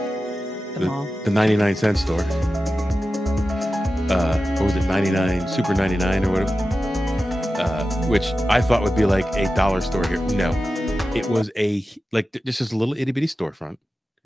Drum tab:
CC |----------------|x---------------|----------------|----------------|
SH |----------------|xxxxxxxxxxxxxxxx|xxxxxxxxxxxxxxxx|xxxxxxxxxxxxxxxx|
CP |----------------|----------------|----------------|----------------|
T1 |------------oo--|----------------|----------------|----------------|
T2 |---------------o|----------------|----------------|----------------|
BD |----------------|o---o---o---o---|o---o---o---o---|o---o---o---o---|

CC |----------------|----------------|
SH |xxxxxxxxxxxxxxxx|xxxxxxxxxxxxxxxx|
CP |----------------|----x-------x---|
T1 |----------------|----------------|
T2 |----------------|----------------|
BD |o---o---o---o---|o---o---o---o---|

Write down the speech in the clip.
The the, mall. the 99 cent store, uh, what was it, 99 Super 99 or whatever, uh, which I thought would be like a dollar store here. No, it was a like th- this is a little itty bitty storefront.